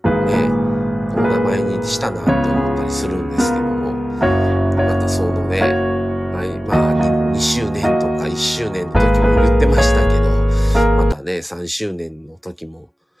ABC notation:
X:1
M:4/4
L:1/16
Q:1/4=108
K:G#m
V:1 name="Grand piano"
[A,GB]2 [A,,GB]4- [A,,GB] z [A,,GAB]6- [A,,GAB] z | [B,^Ec]2 [B,EG]4- [B,EG] z [B,EA]6 [A,Fc]2- | [A,Fc]2 [A,Fc]4- [A,Fc] z [A,Fc]6- [A,Fc] z | [A,Fd]2 [A,Fd]4- [A,Fd] z [A,Fd]6- [A,Fd] z |
[A,GB]2 [A,GB] [A,GA]3 [A,Gc]6 z [A,GA]3 |]
V:2 name="Grand piano" clef=bass
[G,,,G,,]16 | [C,,C,]12- [C,,C,]2 [F,,,F,,]2- | [F,,,F,,]12- [F,,,F,,]2 z2 | [D,,D,]16 |
G,,6 z8 z2 |]
V:3 name="Analog synth bass" clef=bass
z16 | z16 | z16 | z16 |
G,,,3 A,,,4- A,,, G,,,8 |]